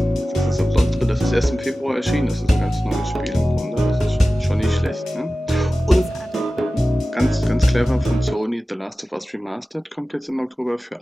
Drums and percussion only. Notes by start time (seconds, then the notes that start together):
0.16 closed hi-hat
0.35 closed hi-hat
0.58 closed hi-hat, high bongo
0.77 kick, cross-stick, closed hi-hat
1.01 closed hi-hat
1.20 closed hi-hat, low bongo
1.44 kick, high bongo
1.63 closed hi-hat
2.06 closed hi-hat
2.29 closed hi-hat
2.48 kick, cross-stick, closed hi-hat, high bongo
2.72 closed hi-hat
2.91 closed hi-hat, low bongo
3.15 high bongo
3.34 closed hi-hat
3.58 closed hi-hat
3.77 closed hi-hat
4.00 cross-stick, closed hi-hat, high bongo
4.20 kick, cross-stick, closed hi-hat
4.43 closed hi-hat
4.62 closed hi-hat, low bongo
4.86 high bongo
5.06 closed hi-hat
5.49 closed hi-hat
5.72 closed hi-hat
5.91 kick, cross-stick, closed hi-hat, high bongo
6.15 closed hi-hat
6.34 closed hi-hat, low bongo
6.58 high bongo
6.77 closed hi-hat
7.00 closed hi-hat
7.19 closed hi-hat
7.43 closed hi-hat, high bongo
7.62 kick, cross-stick, closed hi-hat
7.86 closed hi-hat
8.05 closed hi-hat, high bongo, low bongo
8.28 high bongo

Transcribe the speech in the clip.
Jetzt ist es umsonst drin. Das ist erst im Februar erschienen. Das ist ein ganz neues Spiel im Grunde. Das ist schon nicht schlecht. Ne? Und Großartig. ganz, ganz clever von Sony, The Last of Us Remastered kommt jetzt im Oktober für